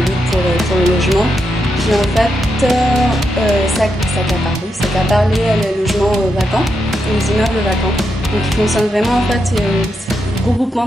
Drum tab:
RD |x-x-x-x-x-x-----|x-x-x-x-x-x-x-x-|x-x-x-x-x-x-x-x-|x-x-x-x-x-x-x-x-|
SD |----o--------oo-|----o-oo----o---|----o-------o---|----o-o-----o---|
T1 |------------o---|----------------|----------------|----------------|
BD |o-o-----o-o----o|o-o-----o-----o-|o-------o-------|o-o-----o-----o-|

RD |x-x-x-x-x-x-x-x-|
SD |----o-------o---|
T1 |----------------|
BD |o-------o-------|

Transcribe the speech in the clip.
lutte pour, euh, pour le logement, qui en fait euh, euh, sac- s'accaparent, oui, les, les logements euh, vacants, les immeubles vacants. Donc, ils fonctionnent vraiment en fait, euh, regroupements